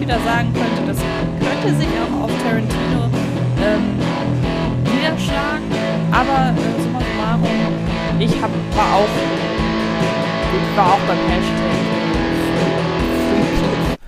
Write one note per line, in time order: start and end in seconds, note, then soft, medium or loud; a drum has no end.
0.11 0.32 E2 medium
0.11 0.32 B2 medium
0.11 0.32 E3 loud
0.11 kick loud
0.11 open hi-hat medium
0.33 0.53 E2 medium
0.33 0.53 B2 medium
0.54 0.75 E2 medium
0.54 0.76 B2 medium
0.54 0.76 E3 loud
0.54 snare loud
0.54 open hi-hat medium
0.77 0.96 E2 medium
0.77 0.96 B2 medium
0.97 1.18 E2 medium
0.97 1.19 B2 medium
0.97 1.19 E3 loud
0.97 kick loud
0.97 open hi-hat medium
1.19 1.39 E2 medium
1.19 1.40 B2 medium
1.19 kick medium
1.41 1.61 D3 medium
1.41 1.62 A3 medium
1.41 1.62 D4 medium
1.41 snare loud
1.41 open hi-hat medium
1.52 snare soft
1.63 1.83 D3 medium
1.63 1.83 A3 medium
1.83 2.04 E2 medium
1.83 2.04 B2 medium
1.83 2.04 E3 medium
1.83 kick loud
1.83 open hi-hat medium
2.06 2.25 E2 medium
2.06 2.26 B2 medium
2.27 2.48 E2 medium
2.27 2.48 B2 medium
2.27 2.49 E3 loud
2.27 snare loud
2.27 open hi-hat medium
2.49 2.68 E2 medium
2.49 2.68 B2 medium
2.61 snare soft
2.69 2.90 E2 medium
2.69 2.90 B2 medium
2.69 2.91 E3 loud
2.69 kick loud
2.69 open hi-hat medium
2.92 3.11 E2 medium
2.92 3.11 B2 medium
2.92 kick medium
3.13 3.33 E2 medium
3.13 3.33 B2 medium
3.13 snare loud
3.13 open hi-hat medium
3.36 3.55 E2 medium
3.36 3.56 B2 medium
3.57 3.77 E2 medium
3.57 3.78 B2 medium
3.57 3.78 E3 loud
3.57 kick loud
3.57 open hi-hat medium
3.79 3.98 E2 medium
3.79 3.98 B2 medium
3.99 4.20 E2 medium
3.99 4.21 B2 medium
3.99 4.21 E3 medium
3.99 snare loud
3.99 open hi-hat medium
4.22 4.41 E2 medium
4.22 4.41 B2 medium
4.33 snare soft
4.43 4.63 E2 medium
4.43 4.64 B2 loud
4.43 4.64 E3 loud
4.43 kick loud
4.43 open hi-hat medium
4.64 4.84 E2 medium
4.64 4.84 B2 medium
4.64 kick medium
4.85 5.06 B2 medium
4.85 5.06 F#3 medium
4.85 5.07 B3 loud
4.85 snare loud
4.85 open hi-hat medium
5.07 5.27 B2 medium
5.07 5.27 F#3 medium
5.28 5.48 A2 medium
5.28 5.49 E3 medium
5.28 5.50 A3 loud
5.28 kick loud
5.28 open hi-hat medium
5.49 5.69 A2 medium
5.49 5.70 E3 medium
5.71 5.92 A2 medium
5.71 5.93 E3 medium
5.71 5.93 A3 loud
5.71 snare loud
5.71 open hi-hat medium
5.93 6.13 A2 medium
5.93 6.13 E3 medium
6.14 6.35 A2 medium
6.14 6.35 E3 medium
6.14 6.36 A3 loud
6.14 kick loud
6.14 open hi-hat medium
6.36 6.55 A2 medium
6.36 6.56 E3 medium
6.36 kick medium
6.56 6.77 A2 medium
6.56 6.77 E3 medium
6.56 snare loud
6.56 open hi-hat medium
6.78 6.99 A2 medium
6.78 6.99 E3 medium
6.99 7.21 A2 medium
6.99 7.21 E3 medium
6.99 7.22 A3 loud
6.99 kick loud
6.99 open hi-hat medium
7.24 7.43 A2 medium
7.24 7.43 E3 medium
7.43 7.65 A2 medium
7.43 7.65 E3 loud
7.43 7.65 A3 loud
7.43 snare loud
7.43 open hi-hat medium
7.67 7.86 A2 medium
7.67 7.86 E3 medium
7.76 snare soft
7.86 8.08 A2 medium
7.86 8.08 E3 medium
7.86 8.09 A3 medium
7.86 kick loud
7.86 open hi-hat medium
8.08 8.28 A2 medium
8.08 8.29 E3 medium
8.08 kick medium
8.28 8.50 A2 medium
8.28 8.50 E3 medium
8.28 snare loud
8.28 open hi-hat medium
8.40 snare soft
8.53 8.72 A2 medium
8.53 8.72 E3 medium
8.72 9.17 A2 medium
8.72 9.18 E3 loud
8.72 9.19 A3 loud
8.72 kick loud
8.72 crash loud
8.93 ride medium
9.14 9.38 A2 medium
9.14 9.39 E3 medium
9.14 snare loud
9.14 ride loud
9.19 9.40 A3 medium
9.37 9.58 A2 medium
9.37 9.60 E3 medium
9.37 9.59 A3 loud
9.37 ride medium
9.58 9.99 A2 loud
9.58 10.01 E3 loud
9.58 10.01 A3 loud
9.58 kick loud
9.58 ride loud
9.79 ride medium
10.00 10.22 A2 medium
10.00 10.24 E3 medium
10.00 10.24 A3 medium
10.00 snare loud
10.00 ride loud
10.22 10.44 A2 medium
10.22 10.45 E3 medium
10.22 10.44 A3 loud
10.22 ride medium
10.42 10.86 A2 loud
10.42 10.87 E3 loud
10.42 10.87 A3 loud
10.42 kick loud
10.42 ride loud
10.64 ride medium
10.86 11.07 A2 medium
10.86 11.08 E3 medium
10.86 11.08 A3 medium
10.86 snare loud
10.86 ride loud
11.07 11.27 A2 medium
11.07 11.28 E3 loud
11.07 11.28 A3 loud
11.07 ride medium
11.28 11.70 A2 loud
11.28 11.72 E3 loud
11.28 11.71 A3 loud
11.28 kick loud
11.28 ride loud
11.51 ride medium
11.71 11.90 A2 medium
11.71 11.92 E3 medium
11.71 11.92 A3 loud
11.71 snare loud
11.71 ride loud
11.91 12.12 A2 medium
11.91 12.14 E3 medium
11.91 12.13 A3 loud
11.91 ride medium
12.13 12.56 E2 medium
12.13 12.56 B2 loud
12.13 12.57 E3 loud
12.13 kick loud
12.13 ride loud
12.35 ride medium
12.56 12.76 E2 medium
12.56 12.77 B2 medium
12.56 12.78 E3 medium
12.56 snare loud
12.56 ride loud
12.78 12.98 E2 loud
12.78 12.99 B2 loud
12.78 12.99 E3 loud
12.78 ride medium
12.99 13.42 E2 loud
12.99 13.42 B2 loud
12.99 13.43 E3 loud
12.99 kick loud
12.99 ride loud
13.21 ride medium
13.32 snare soft
13.42 13.62 E2 medium
13.42 13.63 B2 medium
13.42 13.64 E3 medium
13.42 snare loud
13.42 ride loud
13.63 13.84 E2 medium
13.63 13.85 B2 medium
13.63 13.85 E3 medium
13.63 ride medium
13.85 13.97 E2 loud
13.85 13.97 B2 loud
13.85 13.97 E3 loud
13.85 kick loud
13.85 ride loud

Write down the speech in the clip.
wieder sagen könnte, das könnte sich auch auf Tarantino ähm, niederschlagen aber äh, summa summarum, ich hab, war auch war auch beim Hashtag äh, Free, Free Cliff.